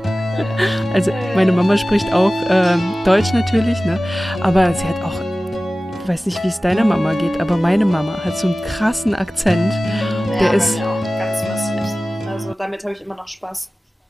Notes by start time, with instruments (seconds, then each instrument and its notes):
Already playing: steel-string acoustic guitar G#3 C#4 E4
0.04 steel-string acoustic guitar A2, violin E5
0.43 violin C#5
0.83 steel-string acoustic guitar C#4
1.21 steel-string acoustic guitar E4, violin C#5
1.61 steel-string acoustic guitar C#4, violin A5
2.01 steel-string acoustic guitar E4
2.40 steel-string acoustic guitar B3
2.63 steel-string acoustic guitar C#4
2.79 steel-string acoustic guitar E4, violin A4
3.18 steel-string acoustic guitar F#2, violin F#5
3.56 steel-string acoustic guitar A3, violin E5
3.96 violin D5
4.35 steel-string acoustic guitar F#4, violin C#5
4.75 steel-string acoustic guitar C#4
5.13 steel-string acoustic guitar F#4
5.52 steel-string acoustic guitar C#4
5.92 steel-string acoustic guitar E2
6.32 steel-string acoustic guitar E2
6.36 violin E5
6.70 steel-string acoustic guitar G#3
6.75 violin C#5
7.10 steel-string acoustic guitar D4
7.50 steel-string acoustic guitar E4, violin B4
7.88 steel-string acoustic guitar D4, violin D5
8.27 steel-string acoustic guitar E4
8.67 steel-string acoustic guitar D4
9.07 steel-string acoustic guitar E4
9.47 steel-string acoustic guitar A2, violin E5
9.84 steel-string acoustic guitar G#3
10.01 violin C#5
10.25 steel-string acoustic guitar C#4
10.29 violin B4
10.63 steel-string acoustic guitar G#3
10.80 violin C#5
11.01 steel-string acoustic guitar C#4, violin E5
11.42 steel-string acoustic guitar G#3
11.81 steel-string acoustic guitar E4
12.20 steel-string acoustic guitar G#3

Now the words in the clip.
Also meine Mama spricht auch äh, Deutsch natürlich, ne? Aber sie hat auch weiß nicht, wie es deiner Mama geht, aber meine Mama hat so einen krassen Akzent. Der ja, ist bei mir auch ganz massiv. Also damit habe ich immer noch Spaß.